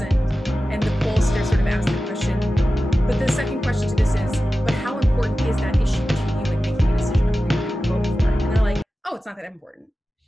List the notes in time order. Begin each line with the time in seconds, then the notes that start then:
Already playing: G3 C4
0.10 G#1 G3 C4 D#4, kick, closed hi-hat
0.31 snare
0.45 C2 G#2 G3 C4 D#4, closed hi-hat
0.81 G#1 G3 C4 D#4, snare, closed hi-hat
1.01 snare
1.16 A#1 A#2 F3 G#3 D#4, kick, closed hi-hat, crash
1.35 closed hi-hat
1.52 A#1 F3 G#3 D#4, kick, closed hi-hat
1.71 closed hi-hat
1.87 A#2 F3 G#3 D#4, snare, closed hi-hat
2.06 closed hi-hat
2.21 A#1 F3 G#3 D#4, closed hi-hat
2.42 closed hi-hat
2.57 C2 A#2 F3 G#3 D#4, kick, closed hi-hat
2.77 closed hi-hat
2.92 A#1 F3 G#3 D#4, kick, closed hi-hat
3.12 snare, closed hi-hat
3.28 A#2 F3 G#3 D#4, snare, closed hi-hat
3.47 closed hi-hat
3.62 G1 F3 G#3 D#4, closed hi-hat
3.82 closed hi-hat
3.98 G#1 G#2 G3 C4 D#4, kick, closed hi-hat
4.17 closed hi-hat
4.33 G#1 G3 C4 D#4, closed hi-hat
4.52 closed hi-hat
4.68 G#2 G3 C4 D#4, snare, closed hi-hat
4.87 closed hi-hat
5.02 G#1 G3 C4 D#4, kick, closed hi-hat
5.23 closed hi-hat
5.38 C2 G#2 G3 C4 D#4, closed hi-hat
5.58 closed hi-hat
5.73 A#1 G3 C4 D#4, kick, closed hi-hat
5.93 snare, closed hi-hat
6.08 G#1 G#2 G3 C4 D#4, snare, closed hi-hat
6.28 closed hi-hat
6.44 G#1 G3 C4 D#4, closed hi-hat
6.64 closed hi-hat
6.79 A#1 A#2 F3 G#3 D#4, kick, closed hi-hat
6.98 closed hi-hat
7.15 A#1 F3 G#3 D#4, kick, closed hi-hat
7.34 closed hi-hat
7.50 A#2 F3 G#3 D#4, snare, closed hi-hat
7.69 closed hi-hat
7.84 A#1 F3 G#3 D#4, closed hi-hat
8.04 closed hi-hat
8.19 C2 A#2 F3 G#3 D#4, kick, closed hi-hat
8.40 closed hi-hat
8.56 A#1 F3 G#3 D#4, kick, closed hi-hat
8.75 snare, closed hi-hat